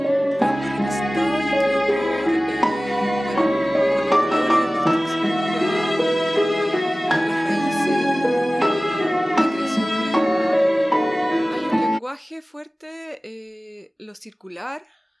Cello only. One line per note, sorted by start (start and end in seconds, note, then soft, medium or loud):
0.05 0.41 D4 medium
0.42 0.81 E4 medium
0.79 1.17 F#4 medium
1.16 1.91 G#4 medium
1.90 2.25 E4 medium
2.26 3.39 F#4 medium
3.38 3.76 E4 medium
3.75 4.13 G#4 medium
4.11 4.87 F#4 medium
4.86 5.24 E4 medium
5.23 5.61 F#4 medium
5.59 5.97 G#4 medium
5.97 6.37 E4 medium
6.35 6.74 G#4 medium
6.73 7.10 F#4 medium
7.11 7.50 E4 medium
7.49 7.87 D4 medium
7.85 8.25 C#4 medium
8.23 8.64 B3 medium
8.62 9.01 G#4 medium
9.00 9.40 F#4 medium
9.39 9.77 C#4 medium
9.76 10.16 E4 medium
10.14 10.53 F#4 medium
10.52 10.92 E4 medium
10.90 11.32 F#4 medium
11.31 11.73 E4 medium
11.71 12.00 C#4 medium